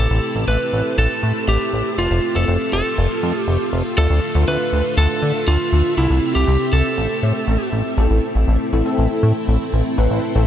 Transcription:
Already playing: E4 A4
0.00 A3 C4
0.10 A1
0.35 A1
0.48 A1 B4
0.73 A1
0.98 A1 A4
1.23 A2
1.48 A1 G4
1.73 A1
1.98 F1 A3 F4
2.10 F1
2.35 F1 A4
2.48 F1
2.73 F1 A4
2.98 F1
3.23 F2
3.40 G4
3.48 F1
3.73 F1
3.98 D2 D3 A3 A4 E5
4.10 D2
4.35 D2
4.48 D2 B4
4.73 D2
4.98 D2 A4
5.23 D3
5.48 D2 F4
5.73 D2
5.98 C2 C3 C4 E4 G4
6.10 C2
6.35 C2 G4
6.48 C2
6.73 C2 A4
6.98 A1 A3
7.23 A2
7.48 A1
7.73 A1
7.98 A1 A3 C4 E4 A4
8.10 A1
8.35 A1
8.48 A1
8.73 A1 C4 E4 A4
8.85 C4 E4 A4
8.98 A1
9.23 A2
9.48 A1
9.73 A1
9.98 A1 C4 E4 B4
10.10 A1
10.35 A1 C4 E4 A4

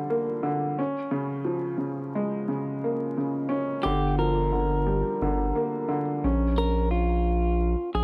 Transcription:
Already playing: D3 F3 G3
0.10 A#3
0.43 D3
0.79 C#4
1.11 C#3
1.45 F3
1.78 C#3
2.15 G#3
2.48 C#3
2.84 A#3
3.17 C#3
3.49 C#4
3.83 G1 D3 G4
4.18 F3 A#4
4.52 D3
4.86 G3
5.21 G1 D3
5.55 A#3
5.89 D3
6.24 A#1 C#4
6.58 A#4
6.91 F4
7.94 A#1 G#4

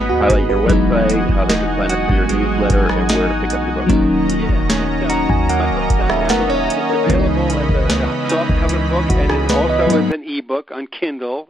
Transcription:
Already playing: G#1 G#2 F#3 A#3 B3 D#4 G#4 D#5 F#5 B5
0.10 D#2 F#4
0.30 G#1 G#4, kick, closed hi-hat
0.49 B4
0.66 E1 E3 F#3 G#3 F#4 F#5 G#5, kick, closed hi-hat
0.70 B3 D#4
1.10 closed hi-hat
1.29 E1, kick
1.49 D#4, snare, closed hi-hat
1.89 F#4, closed hi-hat
2.09 G#1, kick
2.29 G#3, closed hi-hat
2.70 G#1, kick, closed hi-hat
2.89 cross-stick
3.09 D#4, snare, closed hi-hat
3.50 B1, closed hi-hat
3.86 D#1 D#3 F#3 A#3 C#4 D#5 A#5, kick, closed hi-hat
3.90 C#4 D#4
4.30 closed hi-hat
4.49 D#1, kick
4.70 C#4, snare, closed hi-hat
5.09 F#4 A#5, closed hi-hat
5.29 D#2 G#5, kick
5.49 A#3 F#5, closed hi-hat
5.70 C#1
5.90 D#1, kick, closed hi-hat
6.10 E5, cross-stick
6.29 F#1 B3 A#4 F#5, snare, closed hi-hat
6.50 D#1 C#4 C#5
6.70 closed hi-hat
6.90 A#4
7.06 C#2 C#3 E3 G#3 B5, kick, closed hi-hat
7.11 B3 D4
7.19 D#4
7.50 B1, closed hi-hat
7.69 C#2, kick
7.89 B3, snare, closed hi-hat
8.29 D#4, closed hi-hat
8.49 C#2, kick
8.69 E3, closed hi-hat
9.09 C#2 F#4, kick, closed hi-hat
9.29 G#4, cross-stick
9.49 B3 B4, snare, closed hi-hat
9.70 D#5
9.87 G#2 F#3 A#3 D#4 G#4 F#5, closed hi-hat
9.91 B3 D#4

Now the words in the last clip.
highlight your website, how they can sign up for your newsletter, and where to pick up your books. Yeah, it's um my book is on Amazon. It's available as a, soft cover book and it also as an ebook on Kindle.